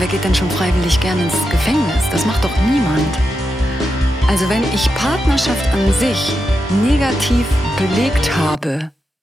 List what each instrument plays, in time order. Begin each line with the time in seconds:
Already playing: overdriven electric guitar G2 D3 G3
0.08 picked electric bass G1, tonewheel organ F4 A4 D5, open hi-hat
0.29 picked electric bass G1, tonewheel organ F4 A4 B4, kick, open hi-hat
0.49 picked electric bass G1, overdriven electric guitar G2 D3, tonewheel organ F4 A4 B4, snare, open hi-hat
0.53 overdriven electric guitar G3
0.71 tonewheel organ F4 A4 B4, kick, open hi-hat
0.91 picked electric bass G1, overdriven electric guitar G2 D3, tonewheel organ F4 A4 B4, kick, open hi-hat
0.95 overdriven electric guitar G3
1.12 picked electric bass G1, tonewheel organ F4 A4 D5, open hi-hat
1.19 electric slide guitar G5
1.32 picked electric bass G1, tonewheel organ F4 A4 B4, electric slide guitar A#5, snare, open hi-hat
1.46 electric slide guitar F5
1.53 picked electric bass G1, overdriven electric guitar G2 D3 G3, tonewheel organ F4 A4 D5, kick, open hi-hat
1.60 electric slide guitar G5
1.64 snare
1.73 picked electric bass G1, tonewheel organ F4 A4 D5, electric slide guitar A#5, open hi-hat
1.89 electric slide guitar F5
1.94 picked electric bass G1, tonewheel organ F4 A4 B4, kick, open hi-hat
2.03 electric slide guitar G5
2.14 picked electric bass G1, overdriven electric guitar G2 D3, tonewheel organ F4 A4 D5, electric slide guitar A#5, snare, open hi-hat
2.19 overdriven electric guitar G3
2.31 electric slide guitar F5
2.35 tonewheel organ F4 A4 B4, kick, open hi-hat
2.43 electric slide guitar G5
2.55 picked electric bass C2, overdriven electric guitar C3 G3 C4, tonewheel organ D4 E4 A#4, kick, open hi-hat
2.77 picked electric bass C2, tonewheel organ D4 E4 C5, open hi-hat
2.97 picked electric bass C2, tonewheel organ D4 E4 A#4, snare, open hi-hat
3.17 picked electric bass C2, overdriven electric guitar C3 G3 C4, tonewheel organ D4 E4 C5, kick, open hi-hat
3.29 snare
3.38 picked electric bass C2, tonewheel organ D4 E4 A#4, open hi-hat
3.59 picked electric bass C2, tonewheel organ D4 E4 A#4, kick, open hi-hat
3.79 picked electric bass C2, overdriven electric guitar C3 G3 C4, tonewheel organ D4 E4 A#4, snare, open hi-hat
4.01 tonewheel organ D4 E4 A4, kick, open hi-hat
4.21 picked electric bass C2, overdriven electric guitar C3 G3, tonewheel organ D4 E4 A#4, electric slide guitar C6, kick, open hi-hat
4.25 overdriven electric guitar C4
4.42 picked electric bass C2, tonewheel organ D4 E4 C5, open hi-hat
4.52 electric slide guitar A5
4.63 picked electric bass C2, tonewheel organ D4 E4 A#4, electric slide guitar G5, snare, open hi-hat
4.76 electric slide guitar A5
4.83 picked electric bass C2, overdriven electric guitar G3 C4, tonewheel organ D4 E4 A#4, kick, open hi-hat
4.87 overdriven electric guitar C3, electric slide guitar G5
5.03 picked electric bass C2, tonewheel organ D4 E4 G4, electric slide guitar E5, open hi-hat
5.18 electric slide guitar G5
5.24 picked electric bass C2, tonewheel organ D4 E4 A#4, kick, open hi-hat
5.31 electric slide guitar E5
5.44 picked electric bass C2, overdriven electric guitar C3 G3, tonewheel organ D4 E4 A#4, electric slide guitar D5, snare, open hi-hat
5.48 overdriven electric guitar C4
5.60 electric slide guitar E5
5.66 tonewheel organ D4 E4 A#4, kick, open hi-hat
5.76 electric slide guitar D5
5.86 picked electric bass G1, overdriven electric guitar G2 D3, tonewheel organ B3 F4 A4, electric slide guitar B4, kick, open hi-hat
5.90 overdriven electric guitar G3
6.02 electric slide guitar D5
6.07 picked electric bass G1, tonewheel organ B3 F4 G4, open hi-hat
6.14 electric slide guitar D5
6.28 picked electric bass G1, tonewheel organ B3 F4 A4, snare, open hi-hat
6.48 picked electric bass G1, overdriven electric guitar G2 D3 G3, tonewheel organ B3 F4 A4, kick, open hi-hat
6.68 picked electric bass G1, tonewheel organ B3 F4 A4, open hi-hat
6.88 picked electric bass G1, tonewheel organ B3 F4 A4, kick, open hi-hat
7.09 picked electric bass G1, overdriven electric guitar G2 D3, tonewheel organ B3 F4 A4, snare, open hi-hat
7.13 overdriven electric guitar G3
7.29 tonewheel organ B3 F4 A4, kick, open hi-hat
7.50 picked electric bass G1, overdriven electric guitar G2 D3 G3, tonewheel organ B3 F4 A4, kick, open hi-hat
7.65 electric slide guitar A#5
7.72 picked electric bass G1, tonewheel organ B3 F4 B4, open hi-hat
7.77 electric slide guitar G5
7.90 picked electric bass G1, tonewheel organ B3 F4, electric slide guitar F5, snare, open hi-hat
7.94 tonewheel organ A4
8.05 electric slide guitar D5
8.12 picked electric bass G1, overdriven electric guitar G2 D3 G3, tonewheel organ B3 F4 A4, kick, open hi-hat
8.19 electric slide guitar A#4
8.33 picked electric bass G1, tonewheel organ B3 F4 A4, electric slide guitar G4, open hi-hat
8.48 electric slide guitar F4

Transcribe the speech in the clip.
wer geht denn schon freiwillig gern ins Gefängnis? Das macht doch niemand. Also wenn ich Partnerschaft an sich negativ belegt habe